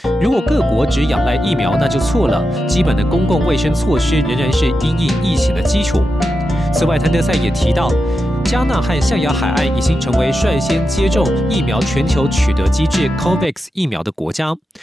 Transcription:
0.04 analog synth bass A#1, ambient pad D3 F3 A#3 C4 F4, clean electric guitar C4, felt piano A#4
0.32 clean electric guitar A#3
0.46 analog synth bass A#1, felt piano D5
0.60 analog synth bass A#1, clean electric guitar C4, felt piano E5
0.88 analog synth bass A#1, clean electric guitar A#3
1.16 analog synth bass A#1, clean electric guitar D4, felt piano F5
1.45 analog synth bass A#1
1.58 felt piano F5
1.72 analog synth bass A#1, clean electric guitar E4, felt piano E5
2.01 analog synth bass A#1, clean electric guitar D4
2.28 analog synth bass A#1, clean electric guitar C4, ambient pad D4, felt piano D5
2.56 clean electric guitar A#3
2.71 analog synth bass A#1
2.85 analog synth bass A#1, clean electric guitar C4
3.12 analog synth bass A#1, clean electric guitar A#3
3.40 analog synth bass A#1, clean electric guitar D4
3.69 analog synth bass A#1
3.97 analog synth bass A#1, clean electric guitar E4
4.25 analog synth bass A#1, clean electric guitar D4
4.53 analog synth bass A#1, ambient pad D3 F3 A#3 C4 F4, clean electric guitar C4, felt piano A#4, kick, closed hi-hat
4.80 analog synth bass A#1, clean electric guitar A#3, closed hi-hat
5.09 analog synth bass A#1, clean electric guitar C4, snare, closed hi-hat
5.37 analog synth bass A#1, clean electric guitar A#3, felt piano C5, kick, closed hi-hat
5.65 analog synth bass A#1, clean electric guitar D4, felt piano D5, kick, closed hi-hat
5.93 analog synth bass A#1, kick, closed hi-hat
6.20 analog synth bass A#1, clean electric guitar E4, felt piano F5, snare, closed hi-hat
6.49 analog synth bass A1, clean electric guitar D4, closed hi-hat
6.76 analog synth bass A#1, clean electric guitar C4, felt piano D5, closed hi-hat
7.05 analog synth bass A#1, clean electric guitar A#3, closed hi-hat
7.33 analog synth bass A#1, clean electric guitar C4, snare, closed hi-hat
7.61 analog synth bass A#1, clean electric guitar A#3, felt piano C5, kick, closed hi-hat
7.89 analog synth bass A#1, clean electric guitar D4, felt piano A#4, kick, closed hi-hat
8.17 analog synth bass A#1, closed hi-hat
8.45 analog synth bass A#1, clean electric guitar E4, snare, closed hi-hat
8.73 analog synth bass A#1, clean electric guitar D4, closed hi-hat
9.01 analog synth bass C2, ambient pad E3 G3 G4, clean electric guitar C4, kick, closed hi-hat
9.29 analog synth bass C2, clean electric guitar A#3, closed hi-hat
9.57 analog synth bass C2, clean electric guitar C4, felt piano C5, snare, closed hi-hat
9.85 analog synth bass C2, clean electric guitar A#3, kick, closed hi-hat
10.13 analog synth bass C2, clean electric guitar D4, felt piano E5, kick, closed hi-hat
10.41 analog synth bass C2, kick, closed hi-hat
10.70 analog synth bass C2, clean electric guitar E4, felt piano D5, snare, closed hi-hat
10.97 analog synth bass A#1, clean electric guitar D4, closed hi-hat
11.13 felt piano C5
11.25 analog synth bass C2, clean electric guitar C4, felt piano A#4, ambient pad A5, closed hi-hat
11.53 analog synth bass C2, clean electric guitar A#3, closed hi-hat
11.81 analog synth bass C2, clean electric guitar C4, snare, closed hi-hat
12.09 analog synth bass C2, clean electric guitar A#3, kick, closed hi-hat
12.37 analog synth bass C2, clean electric guitar D4, kick, closed hi-hat
12.66 analog synth bass C2, kick, closed hi-hat
12.93 analog synth bass C2, clean electric guitar E4, snare, closed hi-hat
13.22 analog synth bass A1, clean electric guitar D4, closed hi-hat

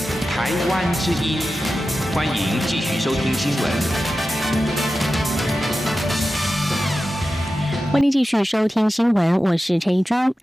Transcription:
0.08 picked electric bass C2, distorted electric guitar C3 E3 G3, lead electric guitar A4, kick, open hi-hat
0.34 picked electric bass C2, distorted electric guitar C3 E3, lead electric guitar C5
0.59 picked electric bass C2, distorted electric guitar C3 E3 G3, lead electric guitar E5, snare, open hi-hat
0.85 picked electric bass C2, distorted electric guitar C3 E3, lead electric guitar G5, kick
1.11 picked electric bass A2, distorted electric guitar C3 E3, kick, open hi-hat
1.36 picked electric bass C2, distorted electric guitar C3 E3 G3
1.61 picked electric bass C2, distorted electric guitar C3 E3, lead electric guitar E5 G5, snare, open hi-hat
1.87 picked electric bass C2, distorted electric guitar C3 E3, lead electric guitar E5 G5, kick
2.00 floor tom
2.12 picked electric bass A1, distorted electric guitar A2 E3 A3, lead electric guitar E5 G5, kick, open hi-hat
2.38 picked electric bass A1, distorted electric guitar A2 E3, lead electric guitar C5 E5
2.63 picked electric bass A1, distorted electric guitar A2 E3, lead electric guitar C5 E5, snare, open hi-hat
2.88 picked electric bass A1, distorted electric guitar A2 E3, lead electric guitar C5 E5
3.14 picked electric bass G2, distorted electric guitar A2 E3 A3, lead electric guitar E5, kick, open hi-hat
3.40 picked electric bass A1, distorted electric guitar A2 E3
3.64 picked electric bass E2, distorted electric guitar A2 E3, snare, open hi-hat
3.91 picked electric bass D2, distorted electric guitar D3 A3 D4, lead electric guitar A5, kick
4.06 lead electric guitar C6
4.17 picked electric bass D2, distorted electric guitar D3 A3 D4, lead electric guitar E5, open hi-hat
4.30 lead electric guitar A5
4.42 picked electric bass D2, distorted electric guitar D3 A3, lead electric guitar C6
4.55 lead electric guitar E5
4.67 picked electric bass D2, distorted electric guitar D3 A3 D4, lead electric guitar A5, snare, open hi-hat
4.82 lead electric guitar C6
4.94 picked electric bass D2, distorted electric guitar D3 A3, lead electric guitar E5
5.07 lead electric guitar A5
5.17 picked electric bass C3, distorted electric guitar D3 A3, kick, open hi-hat
5.22 lead electric guitar C6
5.36 lead electric guitar E5
5.44 picked electric bass D2, distorted electric guitar D3 A3 D4, lead electric guitar D5
5.67 picked electric bass D2, distorted electric guitar D3 A3, snare, open hi-hat
5.94 picked electric bass F#1, distorted electric guitar D3 A3
6.20 picked electric bass G1, distorted electric guitar G2 D3 G3, kick, open hi-hat
6.45 picked electric bass G1, distorted electric guitar G2 D3
6.70 picked electric bass G1, distorted electric guitar G2 D3, lead electric guitar A5, snare, open hi-hat
6.85 lead electric guitar E5
6.96 picked electric bass G1, distorted electric guitar G2 D3, lead electric guitar A5
7.11 lead electric guitar A5
7.21 picked electric bass E2, distorted electric guitar G2 D3 G3, lead electric guitar E5, kick, open hi-hat
7.38 lead electric guitar A5
7.47 picked electric bass G1, distorted electric guitar G2 D3, lead electric guitar A5
7.61 lead electric guitar E5
7.72 picked electric bass G1, distorted electric guitar G2 D3, lead electric guitar A5, snare, open hi-hat

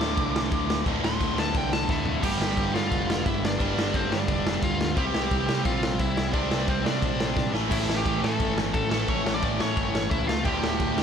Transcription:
Already playing: distorted electric guitar D2 A2 D3 A3 F4, overdriven electric guitar D2 A2 D3, lead electric guitar D6
0.00 picked electric bass D2, overdriven electric guitar D2 A2 D3, snare
0.17 picked electric bass C2, kick, crash
0.36 snare
0.52 picked electric bass D1, kick, crash
0.70 snare
0.85 picked electric bass D1, overdriven electric guitar D2 A2 D3, distorted electric guitar D2 A2 D3 A3 F4, kick, crash
1.02 picked electric bass D1, lead electric guitar C6, snare
1.21 picked electric bass D1, kick, crash
1.35 picked electric bass D2, overdriven electric guitar D2 A2 D3, snare
1.40 lead electric guitar A5
1.55 picked electric bass C2, lead electric guitar G5, kick, crash
1.73 lead electric guitar A5, snare
1.89 picked electric bass D1, lead electric guitar E4 E5 A5, kick, snare
2.05 floor tom
2.21 picked electric bass G1, overdriven electric guitar G2 D3 G3, lead electric guitar G4 G5, kick, crash
2.39 picked electric bass G1, snare
2.57 picked electric bass G1, kick, crash
2.73 picked electric bass G2, overdriven electric guitar G2 D3 G3, lead electric guitar F4 F5, snare
2.92 picked electric bass F1, kick, crash
3.10 snare
3.26 picked electric bass G1, lead electric guitar E4 E5, kick, crash
3.45 lead electric guitar D4 D5, snare
3.57 picked electric bass G1, overdriven electric guitar G2 D3 G3, kick, crash
3.77 picked electric bass G1, snare
3.94 picked electric bass G1, lead electric guitar C4 C5, kick, crash
4.10 picked electric bass G2, overdriven electric guitar G2 D3 G3, lead electric guitar D4 D5, snare
4.28 picked electric bass F1, kick, crash
4.47 snare
4.62 picked electric bass D2, lead electric guitar F4 F5, kick, crash
4.81 snare
4.95 picked electric bass C2, overdriven electric guitar C3 G3 C4, lead electric guitar G4 G5, kick, crash
5.13 picked electric bass C2, snare
5.31 picked electric bass C2, kick, crash
5.46 picked electric bass C3, overdriven electric guitar C3 G3 C4, snare
5.65 picked electric bass A#1, lead electric guitar F4 F5, kick, crash
5.83 snare
5.99 picked electric bass C2, lead electric guitar E4 E5, kick, crash
6.17 snare
6.32 picked electric bass C2, overdriven electric guitar C3 G3 C4, lead electric guitar D4 D5, kick, crash
6.51 picked electric bass C2, snare
6.68 picked electric bass C2, lead electric guitar C4 C5, kick, crash
6.83 picked electric bass C3, overdriven electric guitar C3 G3 C4, lead electric guitar D4 D5, snare
7.02 picked electric bass A#1, kick, crash
7.20 snare
7.37 picked electric bass A#1, kick, snare
7.53 picked electric bass A1, overdriven electric guitar A2 E3 A3, snare
7.69 picked electric bass A1, distorted electric guitar A2 E3 A3 C#4 E4 A4, lead electric guitar E4 E5, kick, crash
7.87 picked electric bass A1, snare
7.97 lead electric guitar G4 G5
8.04 picked electric bass A1, overdriven electric guitar A2 E3 A3, kick, crash
8.21 picked electric bass A2, lead electric guitar A4 A5, snare
8.40 picked electric bass G1, kick, crash
8.58 snare
8.74 picked electric bass A1, lead electric guitar A4 A5, kick, crash
8.90 overdriven electric guitar A2 E3 A3, lead electric guitar A4 A5, snare
9.06 picked electric bass A1, distorted electric guitar A2 E3 A3 C#4 E4 A4, lead electric guitar C#5 C#6, kick, crash
9.26 picked electric bass A1, snare
9.34 lead electric guitar D5 D6
9.41 picked electric bass A1, overdriven electric guitar A2 E3 A3, kick, crash
9.60 picked electric bass A2, lead electric guitar C#5 C#6, snare
9.77 picked electric bass G1, kick, crash
9.95 snare
10.11 picked electric bass C#2, lead electric guitar E4 E5, kick, crash
10.27 lead electric guitar F4 F5, snare
10.43 picked electric bass D1, distorted electric guitar D2 A2 D3 A3 F4, overdriven electric guitar D2 A2 D3, lead electric guitar G4 G5, kick, crash
10.62 picked electric bass D1, snare
10.80 picked electric bass D1, kick, crash
10.96 picked electric bass D2, overdriven electric guitar D2 A2 D3, snare

